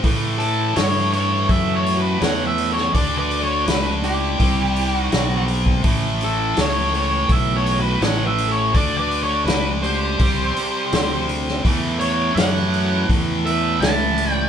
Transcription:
0.03 fingered electric bass A2, distorted electric guitar A2 E3 A3, kick, open hi-hat
0.38 lead electric guitar E4 A4, open hi-hat
0.76 fingered electric bass G2, lead electric guitar A4 C#5, snare, open hi-hat
1.13 lead electric guitar A4 C#5, open hi-hat
1.49 fingered electric bass F#2, lead electric guitar A4 E5, kick, open hi-hat
1.74 lead electric guitar A4 C#5
1.86 open hi-hat
1.97 lead electric guitar F#4 B4
2.20 fingered electric bass E2, lead electric guitar C#5 F#5, snare, open hi-hat
2.47 lead electric guitar B4 E5
2.58 open hi-hat
2.72 lead electric guitar A4 C#5
2.77 snare
2.94 fingered electric bass D2, distorted electric guitar D3 A3 D4, lead electric guitar A4 D5, kick, open hi-hat
3.18 lead electric guitar B4 D5
3.31 open hi-hat
3.41 lead electric guitar A4 C#5
3.66 fingered electric bass C#2, lead electric guitar F#4 B4, snare, open hi-hat
4.03 lead electric guitar E4 G4, open hi-hat
4.39 fingered electric bass C2, distorted electric guitar C3 G3 C4, kick, open hi-hat
4.76 open hi-hat
4.94 lead electric guitar D#4 F#4
5.12 fingered electric bass B1, snare, open hi-hat
5.48 open hi-hat
5.66 kick
5.84 fingered electric bass A1, distorted electric guitar A2 E3 A3, kick, open hi-hat
6.21 lead electric guitar E4 A4, open hi-hat
6.57 fingered electric bass C#2, lead electric guitar A4 C#5, snare, open hi-hat
6.93 lead electric guitar A4 C#5, open hi-hat
7.29 fingered electric bass B1, lead electric guitar A4 E5, kick, open hi-hat
7.55 lead electric guitar A4 C#5
7.66 open hi-hat
7.79 lead electric guitar F#4 B4
8.02 fingered electric bass A1, lead electric guitar C#5 F#5, snare, open hi-hat
8.26 lead electric guitar B4 E5
8.38 open hi-hat
8.48 lead electric guitar A4 C#5
8.73 fingered electric bass D2, distorted electric guitar D3 A3, lead electric guitar A4 D5, kick, open hi-hat
8.77 distorted electric guitar D4
8.98 lead electric guitar B4 D5
9.11 open hi-hat
9.23 lead electric guitar A4 C#5
9.45 fingered electric bass C#2, lead electric guitar F#4 B4, snare, open hi-hat
9.82 lead electric guitar G4 C5, open hi-hat
10.19 fingered electric bass C2, distorted electric guitar C3 G3 C4, kick, open hi-hat
10.56 muted fingered electric bass stroke, open hi-hat
10.92 fingered electric bass D2, snare, open hi-hat
11.29 open hi-hat
11.48 snare
11.63 fingered electric bass E2, distorted electric guitar A2 E3 A3, kick, open hi-hat
11.99 lead electric guitar A4 C#5, open hi-hat
12.35 fingered electric bass F#2, lead electric guitar C#5 F#5, snare, open hi-hat
12.74 open hi-hat
13.09 fingered electric bass E2, kick, open hi-hat
13.45 lead electric guitar B4 E5, open hi-hat
13.80 fingered electric bass C#2, lead electric guitar E5 A5, snare, open hi-hat
14.18 open hi-hat
14.31 lead electric guitar D5 G5

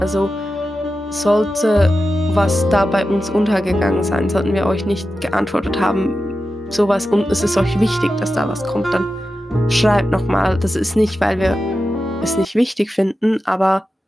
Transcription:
Already playing: upright bass D2, grand piano G3 C4 F4 A#4, tenor saxophone D4
0.83 tenor saxophone D4
1.46 muted upright bass stroke
1.76 upright bass F2, tenor saxophone D#4
2.43 grand piano F3 A#3 D#4 G4, tenor saxophone C4
2.72 upright bass D#2
2.77 tenor saxophone G3
3.69 upright bass E2, grand piano F#3 B3 E4, tenor saxophone G#3
3.73 grand piano G#4
4.69 grand piano B4
5.16 grand piano A#4
5.63 upright bass D#2, grand piano A#3 F4
5.67 grand piano D#4 G4
6.67 tenor saxophone G3
6.90 tenor saxophone A#3
7.15 tenor saxophone D4
7.27 upright bass E2
7.41 tenor saxophone F4
7.57 upright bass A#1
7.64 tenor saxophone G4
7.87 tenor saxophone F4
8.09 tenor saxophone D#4
8.35 tenor saxophone D4
8.59 tenor saxophone C4
8.84 tenor saxophone F4
9.50 upright bass A#1, grand piano A#3 D#4 F4
9.55 grand piano G#4
10.47 upright bass E2
11.38 grand piano G3
11.42 upright bass D#2, grand piano A#3 C#4
11.50 grand piano E4, tenor saxophone G4
11.74 tenor saxophone A#3
11.95 tenor saxophone C#4
12.22 tenor saxophone E4

